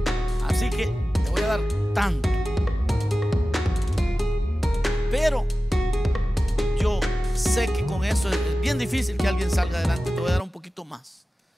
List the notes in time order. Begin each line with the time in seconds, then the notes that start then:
Already playing: D#1
0.06 F#4, snare, clap
0.28 open hi-hat
0.40 closed hi-hat
0.50 G#1 F#4, kick, closed hi-hat
0.72 G#4, closed hi-hat
0.83 B2
0.99 G#1
1.15 G#1 A#4, kick, closed hi-hat
1.27 closed hi-hat
1.37 G#4, snare, clap, closed hi-hat
1.70 G#2, closed hi-hat
1.97 G#1
2.02 closed hi-hat
2.24 G#1 F#4, kick, closed hi-hat
2.46 G#4, closed hi-hat
2.57 G#1, kick
2.67 cross-stick
2.79 D#2
2.89 G#2 A#4, kick, closed hi-hat
3.00 closed hi-hat
3.11 G#4, closed hi-hat
3.22 cross-stick
3.32 D#2, kick
3.54 F#4, snare, clap
3.66 G#1, kick
3.76 closed hi-hat
3.82 closed hi-hat
3.88 G#2, closed hi-hat
3.93 closed hi-hat
3.98 D#1 F4, kick, closed hi-hat
4.19 G#4, closed hi-hat
4.41 D#2
4.63 D#1 A#4, kick, closed hi-hat
4.74 closed hi-hat
4.85 G#4, snare, clap, closed hi-hat
5.18 closed hi-hat
5.50 closed hi-hat
5.72 D#1 F#4, kick, closed hi-hat
5.93 F#1 G#4, closed hi-hat
6.05 D#1, kick
6.15 cross-stick
6.37 D#1 A#4, kick, closed hi-hat
6.48 closed hi-hat
6.58 G#4, snare, closed hi-hat
6.80 D#1, kick
7.02 F#4, snare, clap
7.24 open hi-hat
7.35 closed hi-hat
7.46 B1 F#4, kick, closed hi-hat
7.67 G#4, closed hi-hat
7.79 D#3
7.95 B1
8.11 B1 A#4, kick, closed hi-hat
8.22 closed hi-hat
8.32 G#4, snare, clap, closed hi-hat
8.66 B2, closed hi-hat
8.93 B1
8.98 closed hi-hat
9.19 B1 F#4, kick, closed hi-hat
9.41 G#4, closed hi-hat
9.53 B1, kick
9.63 cross-stick
9.75 F#2
9.85 B2 A#4, kick, closed hi-hat
9.96 closed hi-hat
10.06 G#4, closed hi-hat
10.18 cross-stick
10.28 F#2, kick